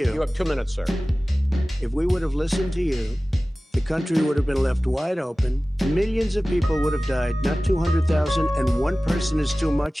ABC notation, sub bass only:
X:1
M:4/4
L:1/8
Q:"Swing 16ths" 1/4=73
K:G#m
V:1 name="Sub bass" clef=bass
F,,,3 C,, F,,,4 | z3 B,,, z F,,,2 F,,, | G,,,3 D,, G,,,4 |]